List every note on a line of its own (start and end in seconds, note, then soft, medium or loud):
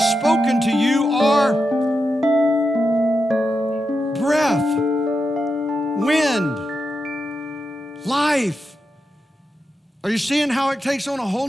0.00 0.14 A3 medium
0.00 0.20 D5 soft
0.00 0.24 F5 medium
0.25 0.63 A#3 medium
0.25 1.17 D5 soft
0.25 1.17 G5 medium
0.73 1.11 D4 medium
1.20 1.61 A3 medium
1.20 3.27 A4 soft
1.20 2.18 D5 medium
1.72 2.12 C4 medium
2.23 2.65 D4 soft
2.23 3.28 E5 medium
2.75 3.20 A#3 medium
3.30 3.78 A3 soft
3.30 4.46 A4 soft
3.30 4.46 C#5 medium
3.89 4.37 C#4 soft
4.49 8.34 D4 soft
4.49 5.35 F5 medium
4.78 8.63 A4 medium
5.07 8.92 D5 soft
5.36 9.21 F5 soft
5.69 9.49 A5 soft
6.02 9.49 D6 soft
6.35 9.49 F6 soft
6.69 9.49 A6 soft
7.05 9.49 D7 soft